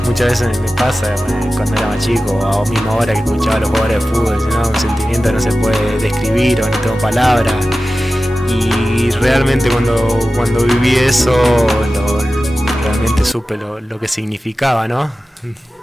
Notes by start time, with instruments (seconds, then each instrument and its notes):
Already playing: fingered electric bass F#1, tine electric piano C#4 D#4 F#4 A#4, analog synth pad F#4 C#5 D#5 A#5
0.04 clean electric guitar D#4, cabasa
0.17 clean electric guitar D#5, cabasa, shaker
0.29 clean electric guitar G#4, cabasa, shaker
0.42 clean electric guitar A#3, shaker
0.53 clean electric guitar D#4, cabasa
0.67 clean electric guitar D#3, cabasa, shaker
0.78 clean electric guitar A#3, clap, cabasa, shaker
0.92 clean electric guitar G#4, shaker
1.04 clean electric guitar D#4, cabasa
1.17 clean electric guitar D#5, cabasa, shaker
1.27 fingered electric bass G#1, tine electric piano B3 C#4 F#4 A#4, analog synth pad B3, clean electric guitar G#4, cabasa, shaker
1.42 clean electric guitar G#5, shaker
1.52 clean electric guitar G#4, cabasa
1.66 clean electric guitar G#3, cabasa, shaker
1.77 clean electric guitar G#4, clap, cabasa, shaker
1.91 clean electric guitar C#5, shaker
2.02 clean electric guitar G#4, cabasa
2.16 clean electric guitar G#5, cabasa, shaker
2.27 clean electric guitar C#5, cabasa, shaker
2.40 clean electric guitar D#4, shaker
2.52 clean electric guitar G#4, cabasa
2.65 clean electric guitar G#3, cabasa, shaker
2.76 clean electric guitar D#4, clap, cabasa, shaker
2.90 clean electric guitar C#5, shaker
3.01 clean electric guitar G#4, cabasa
3.15 clean electric guitar G#5, cabasa, shaker
3.25 fingered electric bass C#2, tine electric piano B3 D#4 E4 G#4, clean electric guitar C#5, analog synth pad D#5 C#6, cabasa, shaker
3.39 clean electric guitar C#6, shaker
3.51 clean electric guitar C#5, clap, cabasa
3.64 clean electric guitar C#4, cabasa, shaker
3.76 clean electric guitar C#5, clap, cabasa, shaker
3.89 clean electric guitar F#5, shaker
4.00 clean electric guitar C#5, cabasa
4.14 clean electric guitar C#6, cabasa, shaker
4.25 clean electric guitar F#5, cabasa, shaker
4.39 clean electric guitar G#4, shaker
4.51 clean electric guitar C#6, cabasa
4.64 clean electric guitar C#5, cabasa, shaker
4.75 clean electric guitar C#5, clap, cabasa, shaker
4.88 clean electric guitar G#5, shaker
5.00 clean electric guitar G#5, cabasa
5.13 clean electric guitar E5, cabasa, shaker
5.24 fingered electric bass G#1, tine electric piano B3 C#4 F#4 B4, soft synth lead F#4, clean electric guitar G#4, analog synth pad F#5 A#5 C#6, cabasa, shaker
5.38 clean electric guitar G#5, shaker
5.49 clean electric guitar G#4, cabasa
5.62 clean electric guitar G#3, cabasa, shaker
5.74 clean electric guitar G#4, soft synth lead G#4, clap, cabasa, shaker
5.87 clean electric guitar C#5, shaker
5.99 clean electric guitar G#4, soft synth lead B4, cabasa
6.12 clean electric guitar G#5, cabasa, shaker
6.24 clean electric guitar C#5, soft synth lead C#5, cabasa, shaker
6.37 clean electric guitar D#4, shaker
6.49 clean electric guitar G#4, cabasa
6.62 clean electric guitar G#3, cabasa, shaker
6.73 clean electric guitar D#4, soft synth lead B4, clap, cabasa, shaker
6.87 clean electric guitar C#5, shaker
6.98 clean electric guitar G#4, cabasa
7.12 clean electric guitar G#5, cabasa, shaker
7.22 fingered electric bass F#1, tine electric piano C#4 D#4 F#4 A#4, clean electric guitar D#4, soft synth lead A#4, analog synth pad C#5 D#6, cabasa, shaker
7.36 clean electric guitar D#5, shaker
7.48 clean electric guitar D#4, soft synth lead F#4, clap, cabasa
7.61 clean electric guitar D#3, cabasa, shaker
7.73 clean electric guitar D#4, clap, cabasa, shaker
7.86 clean electric guitar G#4, shaker
7.97 clean electric guitar D#4, cabasa
8.11 clean electric guitar D#5, cabasa, shaker
8.22 clean electric guitar G#4, cabasa, shaker
8.36 clean electric guitar A#3, shaker
8.47 clean electric guitar D#4, cabasa
8.60 clean electric guitar D#3, cabasa, shaker
8.72 clean electric guitar A#3, soft synth lead G#4, clap, cabasa, shaker
8.85 clean electric guitar G#4, shaker
8.96 clean electric guitar D#4, cabasa
9.10 clean electric guitar D#5, cabasa, shaker
9.21 fingered electric bass G#1, tine electric piano B3 C#4 F#4 A#4, analog synth pad B3 A#5 C#6, clean electric guitar G#4, soft synth lead A#4, cabasa, shaker
9.35 clean electric guitar G#5, shaker
9.46 clean electric guitar G#4, cabasa
9.60 clean electric guitar G#3, cabasa, shaker
9.71 clean electric guitar G#4, clap, cabasa, shaker
9.84 clean electric guitar C#5, shaker
9.96 clean electric guitar G#4, soft synth lead B4, cabasa
10.09 clean electric guitar G#5, cabasa, shaker
10.21 soft synth lead G#4, clean electric guitar C#5, cabasa, shaker
10.34 clean electric guitar D#4, shaker
10.45 clean electric guitar G#4, cabasa
10.58 clean electric guitar G#3, cabasa, shaker
10.70 clean electric guitar D#4, soft synth lead F#4, clap, cabasa, shaker
10.83 clean electric guitar C#5, shaker
10.95 clean electric guitar G#4, cabasa
11.08 clean electric guitar G#5, cabasa, shaker
11.19 fingered electric bass C#2, tine electric piano B3 D#4 E4 G#4, soft synth lead F#4, clean electric guitar C#5, analog synth pad C#6 D#6, cabasa, shaker
11.33 clean electric guitar C#6, shaker
11.44 clean electric guitar C#5, clap, cabasa
11.58 clean electric guitar C#4, cabasa, shaker
11.69 soft synth lead G#4, clean electric guitar C#5, clap, cabasa, shaker
11.83 clean electric guitar F#5, shaker
11.94 clean electric guitar C#5, cabasa
12.07 clean electric guitar C#6, cabasa, shaker
12.19 clean electric guitar F#5, swell, cabasa, shaker
12.32 clean electric guitar G#4, shaker
12.44 clean electric guitar C#5, cabasa
12.56 clean electric guitar C#4, cabasa, shaker
12.68 clean electric guitar G#4, clap, cabasa, shaker
12.82 clean electric guitar F#5, shaker
12.93 clean electric guitar C#5, cabasa
13.06 clean electric guitar C#6, cabasa, shaker
13.17 tine electric piano B3 C#4 F#4 A#4, analog synth pad B3 F#5 A#5 C#6, clean electric guitar G#4, soft synth lead B4, kick, closed hi-hat, crash, impact, shaker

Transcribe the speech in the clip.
Muchas veces me pasa cuando era más chico, o mismo ahora que escuchaba a los jugadores de fútbol, ¿no? un sentimiento que no se puede describir o no tengo palabras. Y realmente cuando, cuando viví eso, lo, realmente supe lo, que significaba, ¿no?